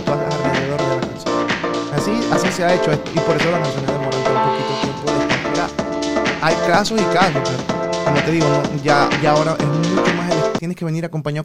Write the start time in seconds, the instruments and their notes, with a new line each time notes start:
Already playing: ambient pad A4 E5 A5
0.07 fm bass F1, upright piano F3 E4 F4 A4 C5 E5, kick, closed hi-hat
0.31 closed hi-hat, open hi-hat
0.44 fm bass F2, upright piano F3 E4 F4 A4 C5 E5, closed hi-hat
0.55 kick, snare, clap, closed hi-hat
0.79 fm bass F1, upright piano E4 F4 A4 C5 E5, closed hi-hat, open hi-hat
0.92 closed hi-hat
1.02 ambient pad D4, kick, closed hi-hat
1.16 closed hi-hat
1.26 fm bass A#1, upright piano A#2 D4 F4 A#4 C5 D5, closed hi-hat, open hi-hat
1.40 ambient pad C5, clap, closed hi-hat
1.50 kick, snare, clap, closed hi-hat
1.63 fm bass A#1, upright piano A#2 D4 F4 A#4 C5 D5, snare
1.74 closed hi-hat, open hi-hat
1.87 closed hi-hat
1.98 fm bass A#1, upright piano A#2 D4 F4 A#4 C5 D5, kick, closed hi-hat
2.11 snare
2.21 closed hi-hat, open hi-hat
2.35 fm bass A#1, upright piano A#2 D4 F4 A#4 C5 D5, closed hi-hat
2.45 kick, snare, clap, closed hi-hat
2.69 fm bass A1, upright piano A3 E4 G4 A4 C5 E5, ambient pad G4, snare, closed hi-hat, open hi-hat
2.83 closed hi-hat
2.93 kick, closed hi-hat
3.06 snare, closed hi-hat
3.17 fm bass A1, upright piano A3 E4 G4 A4 C5 E5, open hi-hat
3.30 clap, closed hi-hat
3.40 kick, snare, clap, closed hi-hat
3.54 fm bass A1, upright piano A3 E4 G4 A4 C5 E5
3.64 closed hi-hat, open hi-hat
3.78 kick, snare, closed hi-hat
3.88 fm bass A1, upright piano A3 E4 G4 A4 C5 E5, kick, closed hi-hat, reverse cymbal
4.02 clap
4.12 snare, closed hi-hat, open hi-hat
4.25 fm bass A1, upright piano A3 E4 G4 A4 C5 E5, snare, closed hi-hat
4.36 upright piano A3 E4 G4 A4 C5 A5
4.83 kick, closed hi-hat, sub drop, cabasa
4.97 closed hi-hat, cabasa
5.07 fm bass D2, upright piano D3 E4 F4 A4 D5 E5, closed hi-hat, open hi-hat, cabasa
5.21 clap, closed hi-hat, cabasa
5.31 kick, snare, clap, closed hi-hat, cabasa
5.44 fm bass D2, upright piano D3 E4 F4 A4 D5 E5, snare, cabasa
5.55 closed hi-hat, open hi-hat, cabasa
5.68 closed hi-hat, cabasa
5.78 fm bass D2, upright piano D3 E4 F4 A4 D5 E5, kick, closed hi-hat, cabasa
5.92 snare, cabasa
6.03 closed hi-hat, open hi-hat, cabasa
6.16 fm bass D2, upright piano D3 E4 F4 A4 D5 E5, closed hi-hat, cabasa
6.26 kick, snare, clap, closed hi-hat, cabasa
6.40 cabasa
6.50 fm bass D2, upright piano F3 E4 F4 A4 D5 E5, closed hi-hat, open hi-hat, cabasa
6.64 closed hi-hat, cabasa
6.74 kick, closed hi-hat, cabasa
6.87 snare, cabasa
6.98 fm bass F1, upright piano F3 E4 F4 A4 C5 E5, closed hi-hat, open hi-hat, cabasa
7.11 closed hi-hat, cabasa
7.21 kick, snare, clap, closed hi-hat, cabasa
7.35 fm bass F1, upright piano F3 E4 F4 A4 C5 E5, cabasa
7.45 closed hi-hat, open hi-hat, cabasa
7.59 kick, snare, closed hi-hat, cabasa
7.69 fm bass F1, upright piano F3 E4 F4 A4 C5 E5, kick, closed hi-hat, cabasa
7.83 cabasa
7.93 closed hi-hat, open hi-hat, cabasa
8.06 fm bass F2, upright piano F3 E4 F4 A4 C5 E5, closed hi-hat, cabasa
8.17 kick, snare, clap, closed hi-hat, cabasa
8.30 cabasa
8.40 fm bass F1, upright piano E4 F4 A4 C5 E5, closed hi-hat, open hi-hat, cabasa
8.54 closed hi-hat, cabasa
8.64 kick, closed hi-hat, cabasa
8.78 closed hi-hat, cabasa
8.88 fm bass A#1, upright piano A#2 D4 F4 A#4 C5 D5, closed hi-hat, open hi-hat, cabasa
9.02 clap, closed hi-hat, cabasa
9.12 kick, snare, clap, closed hi-hat, cabasa
9.25 fm bass A#1, upright piano A#2 D4 F4 A#4 C5 D5, snare, cabasa
9.36 closed hi-hat, open hi-hat, cabasa
9.49 closed hi-hat, cabasa
9.60 fm bass A#1, upright piano A#2 D4 F4 A#4 C5 D5, kick, closed hi-hat, cabasa
9.73 snare, cabasa
9.83 snare, closed hi-hat, open hi-hat, cabasa
9.97 fm bass A#1, upright piano A#2 D4 F4 A#4 C5 D5, snare, closed hi-hat, cabasa
10.07 kick, clap, closed hi-hat, cabasa
10.21 cabasa
10.31 fm bass A1, upright piano A3 E4 G4 A4 C5 E5, closed hi-hat, open hi-hat, cabasa
10.44 closed hi-hat, cabasa
10.55 kick, closed hi-hat, cabasa